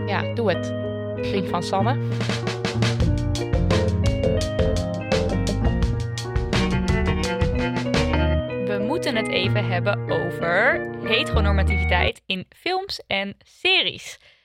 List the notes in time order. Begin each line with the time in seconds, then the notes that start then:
Already playing: G#2 A#4
0.19 G#3 C#5
0.52 B3 D#5
0.84 G#3
1.15 B3 B4
1.47 G#3 A#4
1.79 A#2 A#4
2.10 A#3
2.43 F#4
2.74 A#2
3.06 D4
3.38 F4 A#4
3.70 G#2 A#4
4.02 C3 C#5
4.33 D#4 D#5
4.65 C4
4.97 D#4 C5
5.29 C4 A#4
5.61 A#2 A#4
5.93 A#3
6.25 F#4
6.57 F#3
6.89 F#4
7.23 B4
7.53 B2 B4
7.85 B3 C#5
8.16 D#4 D#5
8.48 B3 B4
8.80 D#4
9.12 B3 G#4
9.44 A#2 A#4
9.76 A#3
10.08 D3 A#4 D5
10.40 A#3 D5
10.72 F4 D5
11.03 A#3 D#5
11.34 D#2 D#3
11.47 D5
11.67 A#3 F#5
11.98 F#4 F5